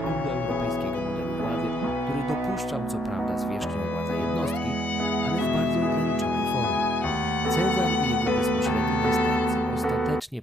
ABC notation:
X:1
M:4/4
L:1/8
Q:1/4=72
K:E
V:1 name="Violin"
c2 B4 z2 | B2 f2 e2 g2 | f3 B A3 z |]
V:2 name="Grand piano"
B,,, [B,EG]2 [B,EG] B,,, [B,DF]2 [B,DF] | E,, [B,EG]2 [B,EG] B,, [B,EG]2 [B,EG] | D,, [B,FA]2 [B,FA] D,, [B,FA]2 [B,FA] |]
V:3 name="Cello" clef=bass
E,2 E,2 B,2 A,2 | G,8 | A,8 |]